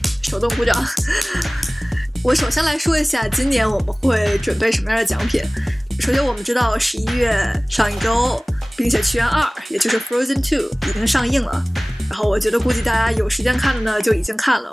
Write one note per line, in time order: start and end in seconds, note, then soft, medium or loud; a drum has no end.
0.04 kick loud
0.04 closed hi-hat medium
0.17 closed hi-hat soft
0.28 0.60 G1 medium
0.28 closed hi-hat medium
0.28 open hi-hat loud
0.41 closed hi-hat soft
0.51 kick loud
0.51 snare loud
0.51 clap loud
0.51 closed hi-hat medium
0.51 closed hi-hat soft
0.64 0.73 C2 medium
0.64 closed hi-hat soft
0.75 0.85 A#1 medium
0.75 closed hi-hat medium
0.75 open hi-hat loud
0.88 closed hi-hat soft
0.98 kick loud
0.98 closed hi-hat medium
1.11 closed hi-hat soft
1.22 closed hi-hat medium
1.22 open hi-hat loud
1.35 1.65 A#1 medium
1.35 snare soft
1.35 closed hi-hat medium
1.45 kick loud
1.45 snare loud
1.45 clap loud
1.45 closed hi-hat medium
1.45 closed hi-hat soft
1.58 closed hi-hat soft
1.69 1.79 F1 loud
1.69 closed hi-hat medium
1.69 open hi-hat loud
1.82 1.90 A#1 medium
1.82 closed hi-hat soft
1.92 kick loud
1.92 closed hi-hat soft
1.92 closed hi-hat medium
2.05 closed hi-hat soft
2.15 2.71 A#1 medium
2.15 closed hi-hat medium
2.15 open hi-hat loud
2.29 clap soft
2.29 closed hi-hat soft
2.38 kick loud
2.38 snare loud
2.38 clap loud
2.38 closed hi-hat medium
2.52 closed hi-hat soft
2.62 closed hi-hat medium
2.62 open hi-hat loud
2.76 closed hi-hat soft
2.86 kick loud
2.86 closed hi-hat medium
2.86 closed hi-hat soft
2.99 closed hi-hat soft
3.09 closed hi-hat medium
3.09 open hi-hat loud
3.22 3.53 F1 loud
3.22 closed hi-hat medium
3.33 kick loud
3.33 snare loud
3.33 clap loud
3.33 closed hi-hat soft
3.33 closed hi-hat medium
3.46 snare medium
3.46 closed hi-hat soft
3.56 3.67 C2 loud
3.56 closed hi-hat medium
3.56 open hi-hat loud
3.69 3.78 F1 medium
3.69 closed hi-hat medium
3.80 kick loud
3.80 closed hi-hat medium
3.80 closed hi-hat soft
3.93 closed hi-hat soft
4.03 4.35 F2 medium
4.03 closed hi-hat medium
4.03 open hi-hat loud
4.16 closed hi-hat soft
4.26 kick loud
4.26 snare loud
4.26 clap loud
4.26 closed hi-hat medium
4.26 closed hi-hat soft
4.40 4.48 F1 medium
4.40 closed hi-hat soft
4.50 4.60 D2 medium
4.50 closed hi-hat medium
4.50 open hi-hat loud
4.63 closed hi-hat soft
4.73 kick loud
4.73 closed hi-hat medium
4.86 closed hi-hat soft
4.97 closed hi-hat medium
4.97 open hi-hat loud
5.10 5.40 D2 loud
5.10 snare medium
5.10 closed hi-hat medium
5.20 kick loud
5.20 snare loud
5.20 clap loud
5.20 closed hi-hat medium
5.33 closed hi-hat soft
5.44 5.54 C2 loud
5.44 closed hi-hat medium
5.44 open hi-hat loud
5.57 5.65 D2 medium
5.57 closed hi-hat medium
5.67 kick loud
5.67 closed hi-hat medium
5.80 closed hi-hat soft
5.91 6.01 C2 medium
5.91 closed hi-hat medium
5.91 open hi-hat loud
6.04 6.12 D2 medium
6.04 clap soft
6.04 closed hi-hat soft
6.14 kick loud
6.14 snare loud
6.14 clap loud
6.14 closed hi-hat medium
6.27 closed hi-hat soft
6.37 closed hi-hat medium
6.37 open hi-hat loud
6.51 closed hi-hat soft
6.61 kick loud
6.61 closed hi-hat medium
6.74 closed hi-hat soft
6.84 closed hi-hat medium
6.84 open hi-hat loud
6.97 7.28 C2 loud
6.97 closed hi-hat medium
7.08 kick loud
7.08 snare loud
7.08 clap loud
7.08 closed hi-hat medium
7.21 snare medium
7.21 closed hi-hat soft
7.31 7.42 A#1 loud
7.31 closed hi-hat medium
7.31 open hi-hat loud
7.44 7.53 C2 medium
7.44 closed hi-hat medium
7.54 kick loud
7.54 closed hi-hat medium
7.68 closed hi-hat soft
7.78 8.10 G1 medium
7.78 snare medium
7.78 closed hi-hat medium
7.78 open hi-hat loud
7.85 snare medium
7.85 closed hi-hat medium
7.91 snare medium
7.91 closed hi-hat medium
7.96 snare medium
7.96 closed hi-hat medium
8.01 kick loud
8.01 snare loud
8.01 clap loud
8.01 closed hi-hat medium
8.14 8.23 C2 medium
8.14 closed hi-hat soft
8.24 8.35 A#1 medium
8.24 snare loud
8.24 closed hi-hat medium
8.24 open hi-hat loud
8.38 closed hi-hat medium
8.48 kick loud
8.48 closed hi-hat medium
8.61 snare loud
8.61 closed hi-hat medium
8.61 closed hi-hat soft
8.72 open hi-hat loud
8.85 9.15 A#1 loud
8.85 closed hi-hat medium
8.95 kick loud
8.95 snare loud
8.95 clap loud
8.95 closed hi-hat medium
9.08 closed hi-hat soft
9.19 9.29 F1 loud
9.19 closed hi-hat medium
9.19 open hi-hat loud
9.32 9.40 A#1 loud
9.32 closed hi-hat medium
9.42 snare loud
9.42 closed hi-hat medium
9.55 snare soft
9.55 closed hi-hat soft
9.65 closed hi-hat medium
9.65 open hi-hat loud
9.79 clap soft
9.79 closed hi-hat medium
9.89 snare loud
9.89 clap loud
9.89 closed hi-hat medium
10.02 closed hi-hat soft
10.12 closed hi-hat medium
10.12 open hi-hat loud
10.25 closed hi-hat soft
10.25 closed hi-hat medium
10.36 kick loud
10.36 closed hi-hat medium
10.48 closed hi-hat soft
10.59 closed hi-hat medium
10.59 open hi-hat loud
10.72 11.03 F1 loud
10.72 closed hi-hat medium
10.82 kick loud
10.82 snare loud
10.82 clap loud
10.82 closed hi-hat medium
10.96 snare medium
10.96 closed hi-hat soft
11.06 11.17 C2 loud
11.06 closed hi-hat medium
11.06 open hi-hat loud
11.19 11.27 F1 medium
11.19 finger snap medium
11.19 closed hi-hat medium
11.29 kick loud
11.29 closed hi-hat medium
11.43 closed hi-hat soft
11.53 11.85 F2 medium
11.53 closed hi-hat medium
11.53 open hi-hat loud
11.66 closed hi-hat soft
11.66 closed hi-hat medium
11.76 kick loud
11.76 snare loud
11.76 clap loud
11.76 closed hi-hat medium
11.89 11.98 F1 loud
11.89 closed hi-hat soft
12.00 12.10 D2 medium
12.00 closed hi-hat medium
12.00 open hi-hat loud
12.13 closed hi-hat medium
12.23 kick loud
12.23 closed hi-hat medium
12.36 closed hi-hat soft
12.47 closed hi-hat medium
12.47 open hi-hat loud
12.60 12.90 D2 loud
12.60 snare medium
12.60 closed hi-hat medium
12.70 kick loud
12.70 snare loud
12.70 clap loud
12.70 closed hi-hat medium
12.83 closed hi-hat soft
12.94 13.04 C2 medium
12.94 closed hi-hat medium
12.94 open hi-hat loud
13.06 13.15 D2 medium
13.06 closed hi-hat medium
13.17 kick loud
13.17 closed hi-hat medium
13.30 closed hi-hat soft
13.40 13.51 C2 medium
13.40 closed hi-hat medium
13.40 open hi-hat loud
13.53 13.62 D2 medium
13.53 clap soft
13.53 closed hi-hat soft
13.64 kick loud
13.64 snare loud
13.64 clap loud
13.64 closed hi-hat medium
13.77 closed hi-hat soft
13.87 closed hi-hat medium
13.87 open hi-hat loud
14.00 finger snap medium
14.00 closed hi-hat medium
14.10 kick loud
14.10 closed hi-hat loud
14.10 closed hi-hat medium